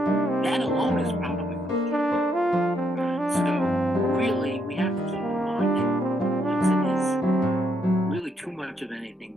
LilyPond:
<<
  \new Staff \with { instrumentName = "Nylon-string guitar" } { \time 4/4 \key f \major \tempo 4 = 147 << { <g bes ees'>4. <ees a d'>4. <ees a d'>4 | <d' a' c''>4 <d' a' c''>4 <d' a' c''>4. r8 | <c' ees' aes'>4 r8 <aes d' g'>2 <g d' f'>8~ | <g d' f'>4 r8 <g d' f'>4. <g d' f'>4 |
<fis c' e'>4 r8 <fis c' e'>4. <fis c' e'>8 r8 | } \\ { c2 f,2 | bes2 f2 | f2 bes,2 | ees2 bes,2 |
d2 a,2 | } >> }
  \new Staff \with { instrumentName = "Trombone" } { \time 4/4 \key f \major d'8 c'4 c'4. r4 | r8 d'4 f'4 c'8 c'8 d'8~ | d'8 c'4 c'4. r4 | r8 bes4 d'4 c'8 c'8 d'8~ |
d'8 c'4 c'4. r4 | }
>>